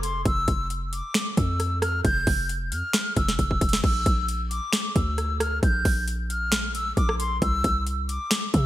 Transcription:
Already playing: F1
0.03 C6, closed hi-hat
0.25 F1 E6, kick, closed hi-hat
0.48 F1, kick, closed hi-hat
0.70 closed hi-hat
0.92 D6, closed hi-hat
1.14 finger snap, snare, closed hi-hat
1.37 F2 E6, kick, closed hi-hat
1.60 cross-stick, closed hi-hat
1.82 F6, cross-stick, closed hi-hat
2.04 F1 G6, kick, closed hi-hat
2.27 F1, kick, open hi-hat
2.49 closed hi-hat
2.71 F2 F6, closed hi-hat
2.93 finger snap, snare, closed hi-hat
3.16 F1 E6, kick, closed hi-hat
3.28 snare
3.39 F1 E6, kick, closed hi-hat
3.51 kick
3.61 kick, closed hi-hat
3.69 closed hi-hat
3.73 snare, closed hi-hat
3.84 A#1 E6, kick, crash
4.06 A#1, kick, closed hi-hat
4.28 closed hi-hat
4.50 D6, closed hi-hat
4.73 finger snap, snare, closed hi-hat
4.96 D2 E6, kick, closed hi-hat
5.18 cross-stick, closed hi-hat
5.40 F6, cross-stick, closed hi-hat
5.63 A#1 G6, kick, closed hi-hat
5.85 A#1, kick, open hi-hat
6.08 closed hi-hat
6.30 F6, closed hi-hat
6.52 finger snap, snare, closed hi-hat
6.75 E6, closed hi-hat
6.96 A#1 D6, kick, closed hi-hat
7.09 cross-stick
7.20 C6, closed hi-hat
7.42 C2 E6, kick, closed hi-hat
7.64 C2, kick, closed hi-hat
7.87 closed hi-hat
8.09 D6, closed hi-hat
8.31 finger snap, snare, closed hi-hat
8.54 C3 E6, kick, closed hi-hat

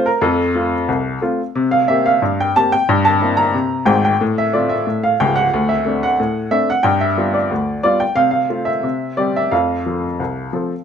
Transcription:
0.06 A#4
0.21 F2 A4
0.55 A3 C4 F4
0.88 C2
1.22 A3 C4 F4
1.55 C3
1.71 F5
1.88 A#3 C4 G4 E5
2.06 F5
2.22 G2
2.40 G5
2.56 A#3 C4 G4 A5
2.72 G5
2.89 G2
3.05 A5
3.21 A#3 C4 E4
3.37 A#5
3.54 C3
3.85 G#1 G#2 G5
4.05 G5
4.21 A2
4.38 E5
4.53 A3 C4 F4 D5
4.69 E5
4.87 A2
5.04 F5
5.20 C#1 C#2 G5
5.36 F#5
5.54 D2
5.69 E5
5.85 A3 C4 D4
6.03 F#5
6.20 A2
6.51 A3 C4 D4 E5
6.70 F#5
6.83 G2 G5
7.01 E5
7.17 G3 B3 F4
7.34 D5
7.51 D2
7.83 G3 B3 F4 D5
8.00 G5
8.16 C3 F5
8.31 F5
8.49 A3 C4 F4
8.65 E5
8.83 C3
9.17 G3 C4 G4 D5
9.36 E5
9.51 F2 F5
9.86 F3 C4 A4
10.20 C2
10.53 F3 C4 A4

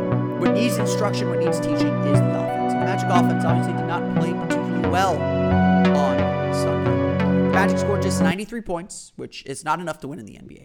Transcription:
Already playing: B2 F#3 D4 B4 C#5
0.12 B2
0.46 B3 D5
0.79 B2 B4
1.47 E3 D5
1.80 D4
2.14 B2 E5
2.48 F#5
2.82 B2
3.15 B3
3.49 B2
4.16 E3
4.50 D4
4.84 F#2 C#3
5.17 E5
5.51 F#2 F#5
5.85 F#3 D5
6.18 F#2
6.86 B2 C#5
7.20 A3 B4
7.53 F#2 C#5
8.21 F#2

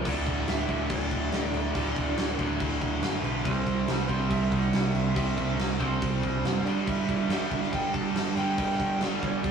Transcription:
0.03 D1 D2 A2 D3, kick, crash
0.07 D5
0.26 D1, kick, crash
0.47 D1 E5, snare, crash
0.67 D1 D2 A2 D3, kick, crash
0.89 D1 D5, kick, crash
1.11 D1, kick, crash
1.32 D1, snare, crash
1.52 D1 D5, crash
1.73 D1 D2 A2 D3, kick, crash
1.96 D1, kick, crash
2.16 D1, snare, crash
2.38 D1 D2 A2 D3, kick, crash
2.60 D1, kick, crash
2.82 D1, kick, crash
3.02 F#1, snare, crash
3.23 B1 B4, crash
3.44 C2 C3 G3 C4 C5, kick, crash
3.67 C2, kick, crash
3.87 C2, snare, crash
4.05 C4 B4
4.09 C2 C3 G3, kick, crash
4.30 C2 E5, kick, crash
4.52 C2 F#5, kick, crash
4.72 C2, snare, crash
4.93 C2 E5, crash
5.15 C2 C3 G3 C4 E5, kick, crash
5.38 C2, kick, crash
5.58 C2, snare, crash
5.79 C2 C3 G3 C4 C5, kick, crash
6.02 C2, kick, crash
6.23 C2, kick, crash
6.43 F#1, snare, crash
6.65 G1 G2 D3 G3 D5, crash
6.87 G1 E5, kick, crash
7.09 G1, kick, crash
7.28 G1 G2 D3 G3, snare, crash
7.51 G1, kick, crash
7.63 snare
7.73 G1 G5, kick, crash
7.94 G1 A5, kick, crash
8.15 G1, snare, crash
8.35 G1 G2 D3 G3 G5, crash
8.58 G1 G5, kick, crash
8.80 G1, kick, crash
9.00 G1 G2 D3 G3, snare, crash
9.22 G1 D5, kick, crash
9.44 G1, kick, crash

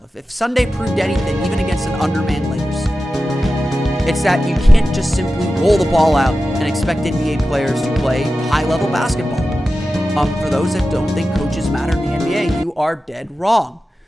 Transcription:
0.58 F#1 A#2 F#3 G#3 A#3 D#4 G#4 C#5, kick, closed hi-hat
0.73 closed hi-hat
0.87 F#2 A#2 F#3 G#3 D#4, closed hi-hat, muted conga
1.02 F#2, closed hi-hat
1.15 F#1 A#2 F#3 G#3 D#4, kick, snare, high conga
1.29 closed hi-hat
1.44 F#2, closed hi-hat, muted conga
1.58 kick, closed hi-hat
1.72 F#1 A#2 F#3 G#3 D#4, kick, closed hi-hat, muted conga
1.87 closed hi-hat
2.01 F#2 A#2 F#3 G#3 D#4, closed hi-hat
2.15 closed hi-hat
2.29 D#2, kick, snare, high conga
2.43 A#2 F#3 G#3 D#4, closed hi-hat, high conga
2.57 C#2 C#3 F3 B3 D#4 G#4 D#5, closed hi-hat, high conga
2.71 closed hi-hat
2.86 kick, closed hi-hat
3.00 closed hi-hat
3.13 C#3 F3 B3 F4, closed hi-hat, muted conga
3.29 C#3, closed hi-hat
3.42 C#2 C#3 F3 B3 F4, kick, snare, high conga
3.57 closed hi-hat
3.71 C#3, closed hi-hat, muted conga
3.85 kick, closed hi-hat
3.99 C#2 C#3 F3 B3 D#4, kick, closed hi-hat, muted conga
4.15 closed hi-hat
4.28 C#3 F3 B3 D#4 F5, closed hi-hat
4.43 closed hi-hat
4.56 C#2 D#5, kick, snare, high conga
4.70 C#3 F3 B3 D#4, closed hi-hat, high conga
4.85 F1 B4, closed hi-hat, high conga
4.99 closed hi-hat
5.12 F#1 A#2 F#3 G#3 C#4 D#4 A#4 F5, kick, closed hi-hat
5.28 closed hi-hat
5.41 F#2 A#2 F#3 G#3 A#3, closed hi-hat, muted conga
5.56 F#2, closed hi-hat
5.69 F#1 A#2 F#3 G#3 D#4, kick, snare, high conga
5.84 closed hi-hat
5.98 F#2, closed hi-hat, muted conga
6.12 kick, closed hi-hat
6.26 F#1 A#2 F#3 G#3 D#4, kick, closed hi-hat
6.41 closed hi-hat
6.54 F#2 A#2 F#3 G#3 D#4, closed hi-hat
6.69 closed hi-hat
6.83 D#2, kick, snare, high conga
6.97 A#2 F#3 G#3 D#4, closed hi-hat, high conga
7.11 B1 B2 C#3 D#3 A#3 C#4 D#4 F#4 D#5, open hi-hat, high conga
7.25 closed hi-hat
7.40 kick, closed hi-hat
7.54 closed hi-hat
7.67 B2 D#3 A#3 D#4, closed hi-hat, muted conga
7.83 B2, closed hi-hat
7.95 B1 B2 D#3 A#3 D#4, kick, snare, high conga
8.10 closed hi-hat
8.25 B2, closed hi-hat, muted conga
8.39 closed hi-hat
8.52 B1 B2 D#3 A#3 C#4, kick, snare
8.68 snare
8.80 B2 D#3 A#3 C#4 C#5, high tom
8.96 D#5
9.10 B2 F#5, kick, mid tom, high conga
9.23 B2 D#3 A#3 C#4, high conga
9.38 F1 F#5, floor tom, high conga
9.52 floor tom
9.65 F#1 A#2 F#3 G#3 D#4 D#5, kick, crash
9.80 F#1, closed hi-hat
9.94 F#2, closed hi-hat, muted conga
10.09 closed hi-hat
10.22 F#1 A#2 F#3 G#3 D#4, kick, snare, high conga
10.37 closed hi-hat
10.51 F#2 A#2 F#3 G#3 D#4, closed hi-hat, muted conga
10.65 snare, closed hi-hat
10.79 F#1 C#4 C#5, kick, closed hi-hat, muted conga
10.93 A#2 F#3 G#3 D#4, closed hi-hat
11.08 F#2, closed hi-hat
11.21 closed hi-hat
11.36 B1, kick, snare, high conga
11.50 A#2 F#3 G#3 D#4, closed hi-hat, high conga
11.64 C#2 C#3 D#3 F3 B3 D#4 F4 F5, closed hi-hat, high conga
11.78 closed hi-hat
11.92 kick, closed hi-hat
12.06 C#2, closed hi-hat
12.20 C#3, closed hi-hat, muted conga
12.36 closed hi-hat
12.49 C#2 C#3 F3 B3 D#4, kick, snare, high conga

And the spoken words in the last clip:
If, if Sunday proved anything, even against an undermanned Lakers team, It's that you can't just simply roll the ball out and expect NBA players to play high level basketball. Um, for those that don't think coaches matter in the NBA, you are dead wrong.